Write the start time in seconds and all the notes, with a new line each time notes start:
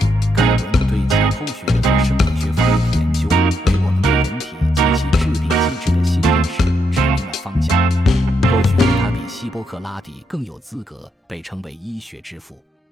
0.01 G#1, closed hi-hat
0.22 closed hi-hat
0.37 A#1 G#3 C4 D#4 G#4, closed hi-hat
0.58 closed hi-hat
0.74 C2, kick, cross-stick, closed hi-hat
1.10 G#1 G#3 C4 D#4 G#4, closed hi-hat
1.31 closed hi-hat
1.47 closed hi-hat
1.68 A#1, cross-stick
1.83 C2 G#3 C4 D#4 G#4, closed hi-hat
2.04 closed hi-hat
2.19 D#2, kick, cross-stick, closed hi-hat
2.41 muted clean electric guitar stroke, closed hi-hat
2.57 A#1 G#3 C4 D#4 G#4, open hi-hat
2.93 D#2, closed hi-hat
3.14 closed hi-hat
3.30 F2 A#3 D#4 F#4 A#4, closed hi-hat
3.51 closed hi-hat
3.67 F#2, kick, cross-stick, closed hi-hat
4.04 C#2 A#3 D#4 F#4 A#4, closed hi-hat
4.24 closed hi-hat
4.40 closed hi-hat
4.61 D#2
4.77 C#2 A#3 D#4 F#4 A#4, closed hi-hat
4.98 closed hi-hat
5.13 D#2, kick, cross-stick, closed hi-hat
5.35 closed hi-hat
5.50 A#3 D#4 F#4 A#4, cross-stick, open hi-hat
5.72 muted clean electric guitar stroke
5.87 F2, closed hi-hat
6.07 closed hi-hat
6.23 D#2 A3 C4 F4 A4, closed hi-hat
6.44 closed hi-hat
6.59 F2, kick, cross-stick, closed hi-hat
6.96 C#2 A3 C4 F4 A4, closed hi-hat
7.17 closed hi-hat
7.34 closed hi-hat
7.55 D#2
7.70 F2 A3 C4 F4 A4, closed hi-hat
7.91 closed hi-hat
8.06 C2, kick, snare
8.28 muted clean electric guitar stroke
8.43 F1 A3 C4 F4 A4, mid tom
8.64 floor tom
8.80 A#1 A#3 C#4 F4 A#4, snare, floor tom, crash